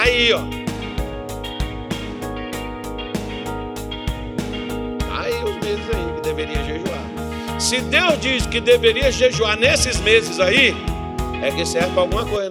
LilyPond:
<<
  \new Staff \with { instrumentName = "Tine electric piano" } { \time 4/4 \key e \lydian \tempo 4 = 97 << { r1 | r1 | r1 | r2. r16 gis''16 fis''16 dis''16~ |
dis''16 r2. r8. | } \\ { <b dis' gis' ais'>8 <b dis' gis' ais'>8 <b dis' gis' ais'>8 <b dis' gis' cis''>8 <b dis' gis' ais'>8 <b dis' gis' cis''>8 <b dis' gis' ais'>8 <b dis' gis' cis''>8 | <b dis' gis' ais'>8 <b dis' gis' ais'>8 <b dis' gis' ais'>8 <b dis' gis' ais'>8 <b dis' gis' ais'>8 <b dis' gis' ais'>8 <b dis' gis' ais'>8 <b dis' gis' ais'>8 | <ais dis' gis' ais'>8 <ais dis' gis' ais'>8 <ais dis' gis' ais'>8 <ais dis' gis' ais'>8 <ais dis' gis' ais'>8 <ais dis' gis' ais'>8 <ais dis' gis' ais'>8 <ais dis' gis' ais'>8 | <ais dis' gis' ais'>8 <ais dis' gis' ais'>8 <ais dis' gis' ais'>8 <ais dis' gis' ais'>8 <ais dis' gis' ais'>8 <ais dis' gis' ais'>8 r4 |
<b e' fis' gis'>8 <b e' fis' gis'>8 <b e' fis' gis'>8 <b e' fis' gis'>8 <b e' fis' gis'>8 <b e' fis' gis'>8 <b e' fis' gis'>8 <b dis' gis' b'>8 | } >> }
  \new Staff \with { instrumentName = "Tine electric piano" } { \clef bass \time 4/4 \key e \lydian gis,4. r2 r8 | gis,4. r2 r8 | dis4. r2 r8 | dis4. r2 r8 |
e4. r2 gis,8 | }
  \new Staff \with { instrumentName = "Clean electric guitar" } { \time 4/4 \key e \lydian <b dis' ais'>16 r8 <b dis' ais'>16 r16 <b dis' ais'>16 r8. <b dis' ais'>16 <b dis' ais'>16 r16 <b dis' ais'>16 r8 <b dis' ais'>16 | <b dis' ais'>16 r8 <b dis' ais'>16 r16 <b dis' ais'>16 r8. <b dis' ais'>16 <b dis' ais'>16 r8 <b dis' ais'>16 r8 | <ais dis' gis'>16 r8 <ais dis' gis'>16 r16 <ais dis' gis'>16 r8. <ais dis' gis'>16 <ais dis' gis'>16 r16 <ais dis' gis'>16 r8 <ais dis' gis'>16 | <ais dis' gis'>16 r8 <ais dis' gis'>16 r16 <ais dis' gis'>16 r8. <ais dis' gis'>16 <ais dis' gis'>16 r16 <ais dis' gis'>16 r8 <ais dis' gis'>16 |
<b fis' gis'>16 r8 <b fis' gis'>16 r16 <b fis' gis'>16 r8. <b fis' gis'>16 <b fis' gis'>16 r16 <b fis' gis'>16 r8 <b dis' gis'>16 | }
  \new Staff \with { instrumentName = "Brass ensemble" } { \time 4/4 \key e \lydian r1 | r1 | r1 | r1 |
<e gis fis'>2.~ <e gis fis'>8 <dis b gis'>8 | }
  \new Staff \with { instrumentName = "FM bass" } { \clef bass \time 4/4 \key e \lydian gis,,8 gis,,8 gis,,8 gis,,8 gis,,8 gis,,8 gis,,8 gis,,8 | gis,,8 gis,,8 gis,,8 gis,,8 gis,,8 gis,,8 gis,,8 gis,,8 | dis,8 dis,8 dis,8 dis,8 dis,8 dis,8 dis,8 dis,8 | dis,8 dis,8 dis,8 dis,8 dis,8 dis,8 dis,8 dis,8 |
e,8 r16 e,16 e,8 e,8 e,8 e,8 e,8 gis,,8 | }
  \new DrumStaff \with { instrumentName = "Drums" } \drummode { \time 4/4 <hh bd>8 hh16 hh16 <hh sn>8 <hh bd>8 hh16 hh16 <hh bd>8 <hh sn>8 hh8 | hh8 hh8 <hh sn>8 hh8 hh8 <hh bd>8 <hh sn>8 hh8 | <hh bd>8 hh16 hh16 <hh sn>8 <hh bd>8 hh8 <hh bd>8 <hh sn>8 hho8 | hh8 hh16 hh16 <hh sn>8 <hh bd>8 hh16 hh16 <hh bd>8 tommh8 toml16 tomfh16 |
<cymc bd>8 hh8 <hh sn>8 <hh bd>8 <hh bd>8 hh8 <hh sn>8 <hho bd>8 | }
>>